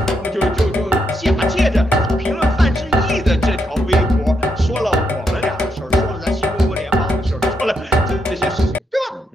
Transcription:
0.08 djembe slap, shekere
0.25 bombo rim, cowbell, djembe slap
0.41 bombo rim, cowbell, djembe slap, djembe tone, high conga, shekere
0.58 bombo low, djembe slap, high conga, shekere
0.74 bombo rim, cowbell, djembe tone
0.92 bombo rim, djembe tone, high conga, djembe bass, low conga, shekere
1.09 cowbell, high conga
1.25 bombo low, djembe tone, shekere
1.42 bombo rim, cowbell, djembe slap, djembe tone, high conga
1.59 bombo rim, cowbell, high conga, djembe bass
1.75 high conga, djembe bass
1.92 bombo rim, bombo low, cowbell, djembe tone, djembe bass, low conga, shekere
2.09 djembe slap, djembe tone, shekere
2.25 bombo rim, cowbell, djembe slap, djembe tone
2.42 bombo rim, cowbell, djembe slap, djembe tone, high conga, djembe bass, shekere
2.59 bombo low, djembe slap, high conga, djembe bass, shekere
2.76 bombo rim, cowbell
2.93 bombo rim, djembe tone, high conga, djembe bass, low conga, shekere
3.09 cowbell, djembe tone, high conga
3.26 bombo low, djembe bass, shekere
3.43 bombo rim, cowbell, djembe slap, high conga, djembe tone, djembe bass
3.59 bombo rim, cowbell, high conga
3.76 high conga, djembe tone
3.93 bombo rim, bombo low, cowbell, djembe tone, djembe bass, low conga, shekere
4.10 djembe slap, djembe bass, shekere
4.27 bombo rim, djembe slap, djembe bass
4.43 bombo rim, cowbell, djembe slap, djembe tone, high conga, shekere
4.59 bombo low, djembe slap, high conga, shekere
4.76 bombo rim, cowbell
4.93 bombo rim, djembe slap, djembe tone, high conga, djembe bass, low conga, shekere
5.10 cowbell, high conga
5.27 bombo low, djembe slap, shekere
5.43 bombo rim, cowbell, djembe slap, djembe tone, high conga
5.60 bombo rim, cowbell, djembe slap, high conga
5.77 high conga
5.93 bombo rim, bombo low, cowbell, djembe tone, djembe bass, low conga, shekere
6.10 bombo rim, djembe slap
6.27 cowbell, djembe tone
6.43 bombo rim, cowbell, djembe slap, high conga, djembe tone, shekere
6.59 bombo rim, bombo low, djembe tone, shekere
6.76 cowbell, high conga, shekere
6.92 bombo rim, djembe tone, high conga, djembe bass, low conga, shekere
7.09 cowbell, high conga, djembe tone
7.25 bombo low, shekere
7.42 bombo rim, cowbell, djembe slap, djembe tone, shekere
7.60 cowbell
7.76 bombo rim, djembe slap, high conga, shekere
7.92 bombo rim, bombo low, cowbell, djembe tone, djembe bass, low conga, shekere
8.09 djembe slap, djembe tone, shekere
8.25 bombo rim, cowbell, djembe slap
8.42 bombo rim, cowbell, djembe slap, djembe tone, high conga, shekere
8.58 bombo low, djembe slap, djembe tone, shekere
8.75 cowbell

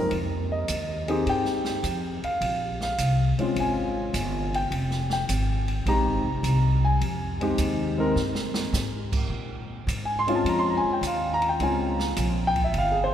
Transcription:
Already playing: A#4
0.11 F2, ride
0.52 D#5
0.68 D#2, hi-hat pedal, ride
1.08 C4 D#4 G4 G#4, ride
1.26 G2 G5, ride
1.45 snare
1.65 snare
1.83 F2, hi-hat pedal, ride
2.23 F5, muted upright bass stroke, ride
2.41 A#1, ride
2.81 F5, snare
2.98 C2, hi-hat pedal, ride
3.38 G#3 C4 C#4 F4, muted upright bass stroke, ride
3.56 G#1, ride
3.60 G#5
4.13 G1, hi-hat pedal, ride
4.54 G5, ride
4.71 F1, ride
4.91 snare
5.10 G5, snare
5.29 G#1, hi-hat pedal, ride
5.68 ride
5.86 A#1 G#3 C4 D#4 G4 A#5, ride
6.06 G#1
6.24 F1
6.43 C2, hi-hat pedal, ride
6.85 G#5
7.01 F2, ride
7.41 G#3 C4 D#4 G4, ride
7.58 D#2, hi-hat pedal, ride
7.98 G#3 C4 D#4 A#4
8.15 G2, snare
8.35 snare
8.54 snare
8.73 G#2, snare, hi-hat pedal
9.12 kick, crash
9.29 A#2
9.87 G#2, hi-hat pedal, ride
10.05 G#5
10.19 C6
10.27 G#3 C4 C#4 F4, ride
10.35 A5
10.44 F2, ride
10.49 A#5
10.59 C6
10.70 A#5
10.77 G#5
10.84 muted upright bass stroke
10.93 G5
11.01 D#2, hi-hat pedal, ride
11.07 F5
11.34 A#5
11.42 ride
11.49 G5
11.59 C#2 G#3 C4 C#4 F4 G#5, ride
11.99 snare
12.16 A#1, hi-hat pedal, ride
12.47 G5
12.56 kick, ride
12.64 E5
12.74 G1, ride
12.78 F5
12.92 G#4
13.04 C5

